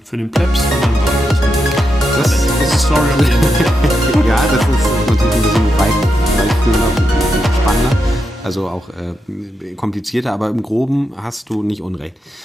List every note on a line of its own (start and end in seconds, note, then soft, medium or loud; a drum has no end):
0.35 4.10 C#3 medium
0.35 0.68 G#3 loud
0.35 0.68 C#4 medium
0.35 2.23 C#4 medium
0.35 2.23 F4 medium
0.35 0.69 F4 medium
0.35 2.23 G#4 medium
0.35 0.69 G#4 medium
0.35 0.68 C#5 medium
0.35 0.69 C#5 loud
0.35 0.68 F5 medium
0.35 0.68 F6 medium
0.35 kick loud
0.35 ride medium
0.60 0.75 C#2 loud
0.60 open hi-hat loud
0.60 ride medium
0.70 1.03 G#3 medium
0.70 1.04 C#4 medium
0.70 1.04 F4 medium
0.70 0.92 G#4 medium
0.70 0.92 C#5 medium
0.70 1.04 C#5 medium
0.70 0.92 A#5 medium
0.70 0.92 A#6 medium
0.83 kick loud
0.83 clap loud
0.83 ride medium
0.95 1.05 G#4 medium
0.95 1.05 C#5 medium
0.95 1.05 D#5 medium
0.95 1.05 D#6 medium
1.06 1.22 C#2 medium
1.06 1.19 G#3 medium
1.06 1.19 C#4 medium
1.06 1.19 F4 medium
1.06 1.24 G#4 medium
1.06 1.23 C#5 medium
1.06 1.19 C#5 loud
1.06 1.24 F5 loud
1.06 1.23 F6 loud
1.06 open hi-hat medium
1.06 ride medium
1.30 1.39 G#4 medium
1.30 1.39 C#5 medium
1.30 1.39 F5 loud
1.30 1.39 F6 loud
1.30 kick loud
1.30 ride medium
1.42 1.50 C#2 medium
1.42 1.54 G#3 medium
1.42 1.54 C#4 medium
1.42 1.54 F4 medium
1.42 1.59 G#4 medium
1.42 1.59 C#5 medium
1.42 1.55 C#5 loud
1.42 1.59 G#5 loud
1.42 1.59 G#6 loud
1.54 1.69 C#2 medium
1.54 open hi-hat loud
1.54 ride medium
1.66 1.76 G#4 medium
1.66 1.76 C#5 medium
1.66 1.76 G#5 loud
1.66 1.76 G#6 loud
1.77 1.98 G#3 medium
1.77 1.98 C#4 medium
1.77 1.98 F4 medium
1.77 1.98 G#4 medium
1.77 1.98 C#5 medium
1.77 1.98 D#5 medium
1.77 1.99 F5 loud
1.77 1.98 D#6 loud
1.77 kick loud
1.77 clap loud
1.77 ride medium
2.01 2.17 C#2 loud
2.01 2.22 G#3 medium
2.01 2.22 C#4 medium
2.01 2.22 F4 medium
2.01 2.11 G#4 medium
2.01 2.11 C#5 medium
2.01 2.22 C#5 medium
2.01 2.11 F5 loud
2.01 2.11 F6 loud
2.01 open hi-hat medium
2.01 ride medium
2.13 2.22 G#4 loud
2.13 2.22 C#5 loud
2.13 2.22 F5 loud
2.13 2.22 F6 loud
2.24 2.57 A#3 loud
2.24 4.12 A#3 medium
2.24 2.57 C#4 medium
2.24 2.57 F4 medium
2.24 2.57 A#4 medium
2.24 2.57 C5 medium
2.24 5.99 C5 medium
2.24 2.58 C5 loud
2.24 2.57 F5 medium
2.24 2.57 F6 medium
2.24 kick loud
2.24 ride medium
2.48 2.64 A#1 loud
2.48 open hi-hat loud
2.48 ride medium
2.60 2.92 A#3 medium
2.60 2.93 C#4 medium
2.60 2.81 C#4 medium
2.60 2.81 F4 medium
2.60 2.93 F4 medium
2.60 2.81 A#4 medium
2.60 2.81 C5 medium
2.60 2.93 C5 loud
2.60 2.81 A#5 medium
2.60 2.81 A#6 medium
2.72 kick loud
2.72 clap loud
2.72 ride medium
2.84 2.94 C#4 medium
2.84 2.94 F4 medium
2.84 2.94 A#4 medium
2.84 2.94 C5 medium
2.84 2.94 D#5 medium
2.84 2.94 D#6 medium
2.95 3.11 A#1 medium
2.95 3.08 A#3 medium
2.95 3.08 C#4 medium
2.95 3.12 C#4 medium
2.95 3.12 F4 medium
2.95 3.08 F4 medium
2.95 3.12 A#4 medium
2.95 3.12 C5 medium
2.95 3.08 C5 loud
2.95 3.12 F5 loud
2.95 3.13 F6 loud
2.95 clap medium
2.95 open hi-hat medium
2.95 ride medium
3.19 3.28 C#4 loud
3.19 3.28 F4 medium
3.19 3.28 A#4 medium
3.19 3.28 C5 medium
3.19 3.28 F5 loud
3.19 3.28 F6 loud
3.19 kick loud
3.19 ride medium
3.31 3.39 A#1 medium
3.31 3.43 A#3 loud
3.31 3.43 C#4 medium
3.31 3.48 C#4 medium
3.31 3.48 F4 medium
3.31 3.43 F4 medium
3.31 3.48 A#4 medium
3.31 3.48 C5 medium
3.31 3.44 C5 loud
3.31 3.48 G#5 loud
3.31 3.48 G#6 loud
3.43 3.58 A#1 medium
3.43 open hi-hat loud
3.43 ride medium
3.55 3.65 C#4 medium
3.55 3.65 F4 medium
3.55 3.65 A#4 medium
3.55 3.65 C5 medium
3.55 3.65 G#5 loud
3.55 3.65 G#6 loud
3.66 3.87 A#3 medium
3.66 3.87 C#4 medium
3.66 3.87 F4 medium
3.66 3.87 A#4 medium
3.66 3.87 C5 medium
3.66 3.87 D#5 medium
3.66 3.88 D#5 medium
3.66 3.87 D#6 loud
3.66 kick loud
3.66 clap loud
3.66 ride medium
3.90 4.06 A#1 medium
3.90 4.11 A#3 medium
3.90 4.11 C#4 medium
3.90 4.00 C#4 medium
3.90 4.00 F4 medium
3.90 4.11 F4 medium
3.90 4.00 A#4 medium
3.90 4.00 C5 medium
3.90 4.11 C5 medium
3.90 4.00 F5 loud
3.90 4.00 F6 medium
3.90 open hi-hat loud
3.90 ride medium
4.02 4.11 C#4 loud
4.02 4.11 F4 medium
4.02 4.11 A#4 medium
4.02 4.11 C5 medium
4.02 4.11 F5 loud
4.02 4.11 F6 loud
4.13 7.88 D#3 medium
4.13 4.46 G#3 loud
4.13 6.01 G#3 medium
4.13 4.46 C4 medium
4.13 4.46 D#4 medium
4.13 4.46 G#4 medium
4.13 4.46 C5 medium
4.13 4.47 C5 loud
4.13 4.46 C6 medium
4.13 kick loud
4.13 ride medium
4.37 4.53 G#1 loud
4.37 open hi-hat loud
4.37 ride medium
4.49 4.81 G#3 medium
4.49 4.82 C4 medium
4.49 4.70 D#4 medium
4.49 4.82 D#4 medium
4.49 4.70 G#4 medium
4.49 4.82 C5 medium
4.49 4.70 F5 medium
4.49 4.70 F6 loud
4.61 kick loud
4.61 clap loud
4.61 ride medium
4.73 4.83 D#4 medium
4.73 4.83 G#4 medium
4.73 4.83 A#4 medium
4.73 4.83 A#5 medium
4.84 5.00 G#1 medium
4.84 4.96 G#3 medium
4.84 4.97 C4 medium
4.84 5.01 D#4 medium
4.84 4.97 D#4 medium
4.84 5.01 G#4 medium
4.84 5.01 C5 loud
4.84 4.97 C5 loud
4.84 5.01 C6 loud
4.84 open hi-hat loud
4.84 ride medium
5.08 5.17 D#4 loud
5.08 5.17 G#4 medium
5.08 5.17 C5 loud
5.08 5.17 C6 loud
5.08 kick loud
5.08 ride medium
5.19 5.28 G#1 medium
5.19 5.32 G#3 medium
5.19 5.32 C4 medium
5.19 5.37 D#4 medium
5.19 5.32 D#4 medium
5.19 5.37 G#4 medium
5.19 5.32 C5 loud
5.19 5.37 D#5 loud
5.19 5.37 D#6 loud
5.32 5.47 G#1 medium
5.32 open hi-hat loud
5.32 ride medium
5.44 5.54 D#4 medium
5.44 5.54 G#4 medium
5.44 5.54 D#5 loud
5.44 5.54 D#6 loud
5.55 5.76 G#3 medium
5.55 5.76 C4 medium
5.55 5.76 D#4 medium
5.55 5.76 G#4 medium
5.55 5.76 A#4 loud
5.55 5.77 F5 loud
5.55 5.76 A#5 loud
5.55 kick loud
5.55 clap loud
5.55 ride medium
5.78 5.95 G#1 loud
5.78 6.00 G#3 medium
5.78 6.00 C4 medium
5.78 5.89 D#4 medium
5.78 6.00 D#4 medium
5.78 5.89 G#4 medium
5.78 5.89 C5 loud
5.78 6.00 C5 medium
5.78 5.89 C6 loud
5.78 open hi-hat loud
5.78 ride medium
5.91 6.00 D#4 loud
5.91 6.00 G#4 medium
5.91 6.00 C5 loud
5.91 6.00 C6 loud
6.02 6.35 F#3 loud
6.02 7.90 F#3 loud
6.02 7.90 A#3 medium
6.02 6.35 D#4 medium
6.02 6.35 F4 medium
6.02 6.35 F#4 medium
6.02 6.35 A#4 medium
6.02 6.36 A#4 loud
6.02 6.35 F5 medium
6.02 7.90 F5 medium
6.02 6.35 F5 medium
6.02 6.35 F6 loud
6.02 kick loud
6.02 ride medium
6.26 6.42 D#1 loud
6.26 open hi-hat loud
6.26 ride medium
6.37 6.70 F#3 medium
6.37 6.71 D#4 medium
6.37 6.59 D#4 medium
6.37 6.71 F4 medium
6.37 6.59 F4 medium
6.37 6.59 F#4 medium
6.37 6.59 A#4 medium
6.37 6.71 A#4 loud
6.37 6.59 G#5 medium
6.37 6.59 G#6 medium
6.50 kick loud
6.50 clap loud
6.50 ride medium
6.62 6.72 D#4 medium
6.62 6.72 F4 medium
6.62 6.72 F#4 medium
6.62 6.72 A#4 medium
6.62 6.72 D#5 medium
6.62 6.72 D#6 medium
6.73 6.89 D#1 medium
6.73 6.85 F#3 loud
6.73 6.86 D#4 medium
6.73 6.90 D#4 medium
6.73 6.90 F4 medium
6.73 6.86 F4 medium
6.73 6.90 F#4 medium
6.73 6.90 A#4 medium
6.73 6.86 A#4 loud
6.73 6.90 F5 loud
6.73 6.90 F6 loud
6.73 clap medium
6.73 open hi-hat medium
6.73 ride medium
6.97 7.06 D#4 loud
6.97 7.06 F4 medium
6.97 7.06 F#4 medium
6.97 7.06 A#4 medium
6.97 7.06 F5 loud
6.97 7.06 F6 loud
6.97 kick loud
6.97 ride medium
7.08 7.17 D#1 medium
7.08 7.18 F#3 loud
7.08 7.18 D#4 medium
7.08 7.26 D#4 medium
7.08 7.26 F4 medium
7.08 7.19 F4 medium
7.08 7.26 F#4 medium
7.08 7.26 A#4 medium
7.08 7.19 A#4 loud
7.08 7.26 F#5 loud
7.08 7.26 F#6 loud
7.20 7.36 D#1 medium
7.20 7.29 F#3 medium
7.20 7.30 D#4 medium
7.20 7.30 F4 medium
7.20 7.30 A#4 loud
7.20 open hi-hat loud
7.20 ride medium
7.32 7.53 F#3 medium
7.32 7.53 D#4 medium
7.32 7.42 D#4 medium
7.32 7.42 F4 medium
7.32 7.54 F4 medium
7.32 7.42 F#4 medium
7.32 7.42 A#4 medium
7.32 7.54 A#4 medium
7.32 7.42 F#5 medium
7.32 7.42 F#6 medium
7.44 7.65 D#4 medium
7.44 7.65 F4 medium
7.44 7.65 F#4 medium
7.44 7.65 A#4 medium
7.44 7.65 F5 loud
7.44 7.65 F6 loud
7.44 kick loud
7.44 clap loud
7.44 ride medium
7.56 7.68 F#3 medium
7.56 7.68 D#4 medium
7.56 7.68 F4 medium
7.56 7.69 C#5 medium
7.68 7.84 D#1 loud
7.68 7.85 D#4 medium
7.68 7.85 F4 medium
7.68 7.85 F#4 medium
7.68 7.85 A#4 medium
7.68 7.85 G#5 medium
7.68 7.85 G#6 medium
7.68 open hi-hat loud
7.68 ride medium
7.90 8.14 A#1 loud
7.90 8.14 A#2 medium
7.90 8.08 A#3 medium
7.90 8.14 A#3 medium
7.90 8.09 C#4 medium
7.90 8.14 C#4 medium
7.90 8.09 C#4 medium
7.90 8.09 F4 medium
7.90 8.10 F4 medium
7.90 8.09 A#4 medium
7.90 8.14 C5 medium
7.90 8.09 C5 medium
7.90 8.10 C5 medium
7.90 8.09 F5 medium
7.90 8.09 F6 medium
7.90 kick loud
7.90 floor tom loud